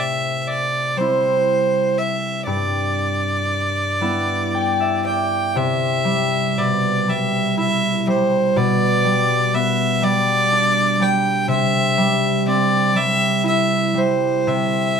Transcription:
0.00 2.52 C3 medium
0.00 1.35 A3 soft
0.00 0.98 C4 soft
0.00 0.65 E4 soft
0.00 0.41 E5 medium
0.41 0.49 E5 medium
0.48 0.99 D5 medium
0.96 2.52 G3 soft
0.96 3.99 C4 soft
0.96 2.00 C5 medium
1.01 3.62 E4 soft
1.98 2.46 E5 medium
2.46 5.62 G2 soft
2.46 5.02 D5 medium
4.01 5.62 G3 soft
4.01 5.62 B3 soft
4.01 6.63 E4 soft
4.54 6.10 G5 soft
4.80 6.52 E5 soft
5.05 6.90 D5 soft
5.05 5.58 G5 medium
5.56 6.63 C3 medium
5.56 6.60 E5 medium
6.05 7.07 G3 soft
6.58 8.55 B2 soft
6.58 7.11 D5 medium
7.08 8.06 G3 soft
7.08 7.59 E5 medium
7.57 10.18 E4 soft
7.57 8.05 E5 medium
8.07 8.62 G3 soft
8.07 8.58 C5 medium
8.56 11.55 B2 medium
8.56 9.56 D5 medium
9.04 10.01 G3 soft
9.54 11.54 B3 soft
9.54 10.05 E5 medium
10.02 10.99 G3 medium
10.02 11.04 D5 medium
10.52 13.32 D4 soft
11.00 11.55 G3 soft
11.00 11.49 G5 medium
11.48 14.46 C3 medium
11.48 12.43 E5 medium
11.98 12.94 G3 soft
12.46 14.99 C4 soft
12.46 12.98 D5 medium
12.95 13.93 G3 medium
12.95 13.46 E5 medium
13.44 14.99 E4 soft
13.44 13.99 E5 medium
13.94 14.52 G3 soft
13.94 14.49 C5 medium
14.47 14.99 C3 medium
14.47 14.99 E5 medium

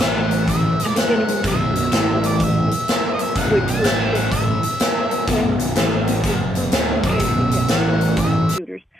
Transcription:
0.00 0.75 A1 medium
0.00 0.78 A2 medium
0.00 0.78 E3 medium
0.00 0.78 A3 medium
0.00 0.48 F#5 medium
0.00 snare loud
0.00 closed hi-hat medium
0.31 closed hi-hat medium
0.48 0.98 E5 medium
0.48 kick loud
0.48 closed hi-hat medium
0.80 snare soft
0.80 closed hi-hat medium
0.96 1.46 F#5 medium
0.96 snare loud
0.96 closed hi-hat medium
1.28 closed hi-hat medium
1.44 1.88 B0 medium
1.44 1.91 B1 medium
1.44 1.92 F#2 medium
1.44 1.92 B2 loud
1.44 2.27 E5 medium
1.44 kick loud
1.44 closed hi-hat medium
1.75 closed hi-hat medium
1.92 2.67 A1 medium
1.92 2.70 A2 medium
1.92 2.70 E3 loud
1.92 2.70 A3 medium
1.92 snare loud
1.92 closed hi-hat medium
2.23 2.40 D5 medium
2.23 closed hi-hat medium
2.40 3.13 E5 medium
2.40 kick loud
2.40 closed hi-hat medium
2.71 closed hi-hat medium
2.88 snare loud
2.88 closed hi-hat medium
3.14 3.20 D#5 medium
3.19 3.38 E5 medium
3.19 closed hi-hat medium
3.36 3.80 B0 medium
3.36 3.84 B1 medium
3.36 3.85 F#2 medium
3.36 3.85 B2 loud
3.36 3.66 F#5 medium
3.36 kick loud
3.36 closed hi-hat medium
3.68 4.17 A5 loud
3.68 closed hi-hat medium
3.82 4.58 A1 medium
3.82 4.62 A2 medium
3.82 4.63 E3 loud
3.82 4.63 A3 loud
3.82 snare loud
3.82 closed hi-hat medium
4.15 4.31 F#5 medium
4.15 closed hi-hat medium
4.32 5.24 E5 medium
4.32 kick medium
4.32 closed hi-hat medium
4.63 closed hi-hat medium
4.80 snare loud
4.80 closed hi-hat medium
5.11 closed hi-hat medium
5.27 5.72 B0 medium
5.27 5.76 B1 medium
5.27 5.76 F#2 medium
5.27 5.76 B2 medium
5.27 kick loud
5.27 closed hi-hat medium
5.59 closed hi-hat medium
5.75 6.21 A1 medium
5.75 6.24 A2 medium
5.75 6.25 E3 medium
5.75 6.25 A3 medium
5.75 snare loud
5.75 closed hi-hat medium
6.07 closed hi-hat medium
6.24 6.69 F#1 medium
6.24 6.72 F#2 medium
6.24 6.73 C#3 medium
6.24 6.73 F#3 medium
6.24 kick loud
6.24 closed hi-hat medium
6.55 closed hi-hat medium
6.72 7.02 D1 medium
6.72 7.03 D2 medium
6.72 7.03 A2 medium
6.72 7.04 D3 medium
6.72 snare loud
6.72 closed hi-hat medium
7.04 7.19 B0 medium
7.04 7.20 B1 medium
7.04 7.20 F#2 medium
7.04 7.20 B2 medium
7.04 7.71 E5 medium
7.04 kick loud
7.04 closed hi-hat medium
7.19 7.65 B0 medium
7.19 7.69 B1 medium
7.19 7.69 F#2 medium
7.19 7.69 B2 medium
7.19 kick loud
7.19 closed hi-hat medium
7.51 closed hi-hat medium
7.68 8.44 A1 medium
7.68 8.48 A2 medium
7.68 8.49 E3 medium
7.68 8.49 A3 medium
7.68 8.19 F#5 medium
7.68 snare loud
7.68 closed hi-hat medium
8.01 closed hi-hat medium
8.17 8.58 E5 medium
8.17 kick medium
8.17 closed hi-hat medium
8.49 snare soft
8.49 closed hi-hat medium

